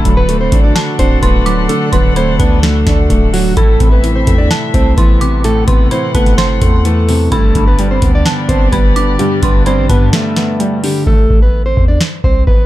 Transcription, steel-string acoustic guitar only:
0.00 0.15 A3 medium
0.00 0.15 A4 loud
0.17 0.37 B3 medium
0.17 0.36 B4 medium
0.41 0.61 C4 medium
0.41 0.60 C5 medium
0.64 0.74 D4 medium
0.64 0.74 D5 medium
0.99 1.19 C4 medium
0.99 1.19 C5 medium
1.23 1.67 B3 medium
1.23 1.67 B4 medium
1.69 1.89 A3 medium
1.69 1.89 A4 medium
1.93 2.13 B3 medium
1.93 2.13 B4 medium
2.17 2.37 C4 medium
2.17 2.36 C5 medium
2.39 2.59 B3 medium
2.39 2.59 B4 medium
2.63 3.30 A3 medium
2.63 3.29 A4 medium
3.33 3.53 F#3 medium
3.33 3.53 F#4 medium
3.57 3.90 A3 medium
3.57 3.90 A4 loud
3.92 4.12 B3 medium
3.92 4.11 B4 medium
4.15 4.35 C4 medium
4.15 4.35 C5 medium
4.38 4.49 D4 medium
4.38 4.48 D5 medium
4.74 4.94 C4 medium
4.74 4.94 C5 medium
4.97 5.42 B3 medium
4.97 5.41 B4 medium
5.45 5.65 A3 medium
5.45 5.64 A4 loud
5.68 5.88 B3 medium
5.68 5.87 B4 medium
5.92 6.12 C4 medium
5.92 6.11 C5 medium
6.15 6.35 B3 medium
6.15 6.34 B4 medium
6.38 6.82 C4 medium
6.38 6.82 C5 medium
6.85 7.29 A3 medium
6.85 7.29 A4 medium
7.33 7.66 A3 medium
7.33 7.65 A4 loud
7.67 7.87 B3 medium
7.67 7.87 B4 medium
7.91 8.11 C4 medium
7.91 8.10 C5 medium
8.15 8.25 D4 medium
8.15 8.24 D5 medium
8.49 8.69 C4 medium
8.49 8.68 C5 medium
8.72 9.17 B3 medium
8.72 9.16 B4 medium
9.19 9.39 G3 medium
9.19 9.39 G4 medium
9.44 9.63 B3 medium
9.44 9.63 B4 medium
9.67 9.86 C4 medium
9.67 9.86 C5 medium
9.90 10.10 B3 medium
9.90 10.10 B4 medium
10.13 10.80 A3 medium
10.13 10.79 A4 medium
10.84 11.04 G3 medium
10.84 11.03 G4 medium
11.07 11.40 A3 medium
11.07 11.40 A4 loud
11.42 11.62 B3 medium
11.42 11.62 B4 medium
11.66 11.86 C4 medium
11.66 11.85 C5 medium
11.88 11.99 D4 medium
11.88 11.98 D5 medium
12.24 12.44 C4 medium
12.24 12.44 C5 medium
12.47 12.65 B3 medium
12.47 12.65 B4 medium

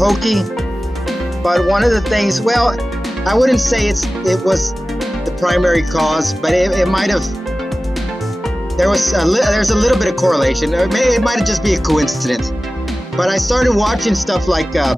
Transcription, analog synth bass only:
0.09 0.20 A1 loud
0.34 0.45 A2 loud
0.59 0.70 C2 loud
0.83 0.94 C2 loud
0.95 1.06 C2 loud
1.20 1.31 C2 loud
1.32 1.43 C2 loud
1.57 1.68 C2 loud
1.81 1.93 C2 loud
1.94 2.05 C2 loud
2.06 2.17 C2 loud
2.31 2.42 C3 loud
2.55 2.66 A#1 loud
2.80 2.91 A#1 loud
2.92 3.03 A#1 loud
3.17 3.28 A#1 loud
3.29 3.40 A#1 loud
3.54 3.65 A#1 loud
3.78 3.89 A#1 loud
3.90 4.02 A#1 loud
4.03 4.14 A#1 medium
4.27 4.38 A#2 loud
4.52 4.63 G1 loud
4.77 4.88 G1 loud
4.89 5.00 G1 loud
5.13 5.25 G1 loud
5.26 5.37 G1 loud
5.50 5.61 G1 loud
5.75 5.86 G1 loud
5.87 5.98 G1 loud
6.00 6.11 G1 loud
6.24 6.35 G2 loud
6.49 6.60 A1 loud
6.73 6.84 A1 loud
6.86 6.97 A1 loud
7.10 7.21 A1 loud
7.23 7.34 A1 loud
7.47 7.58 A1 loud
7.72 7.83 A1 loud
7.84 7.95 A1 loud
7.96 8.07 A1 loud
8.21 8.32 A2 loud
8.46 8.57 C2 loud
8.70 8.81 C2 loud
8.82 8.93 C2 loud
9.07 9.18 C2 loud
9.19 9.30 C2 loud
9.44 9.55 C2 medium
9.68 9.79 C2 loud
9.81 9.92 C2 loud
9.93 10.04 C2 loud
10.18 10.29 C3 loud
10.42 10.53 A#1 loud
10.67 10.78 A#1 loud
10.79 10.90 A#1 loud
11.04 11.15 A#1 medium
11.16 11.27 A#1 loud
11.41 11.52 C2 loud
11.65 11.76 C2 loud
11.77 11.88 C2 loud
11.90 12.01 C2 loud
12.14 12.25 C3 loud
12.39 12.50 C2 loud
12.51 12.62 C2 medium
12.76 12.87 C2 loud
12.88 12.99 C2 medium
13.13 13.24 C3 medium
13.49 13.61 C2 loud
13.62 13.73 C2 loud
13.86 13.97 C2 loud
14.11 14.22 C2 loud
14.36 14.47 C2 loud
14.48 14.59 C2 loud
14.72 14.84 C2 loud
14.85 14.94 C2 loud

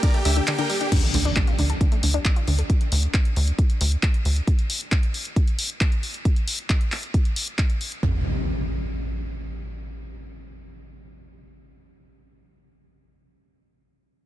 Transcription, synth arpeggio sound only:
0.03 0.08 D3 loud
0.14 0.20 A3 medium
0.25 0.31 D4 medium
0.36 0.45 D3 medium
0.48 0.53 D3 medium
0.59 0.64 D3 loud
0.70 0.73 G3 medium
0.81 0.86 D4 medium
0.92 0.97 D3 loud
1.03 1.08 A3 medium
1.14 1.17 D3 loud
1.25 1.31 D4 loud
1.36 1.40 D3 loud
1.48 1.51 F4 medium
1.59 1.64 D3 loud
1.70 1.73 A4 medium
1.81 1.86 D3 loud
1.92 1.97 A3 loud
2.03 2.06 D3 medium
2.14 2.20 D4 loud
2.25 2.29 D3 loud
2.36 2.42 F4 loud
2.47 2.53 D3 loud
2.59 2.62 A4 medium

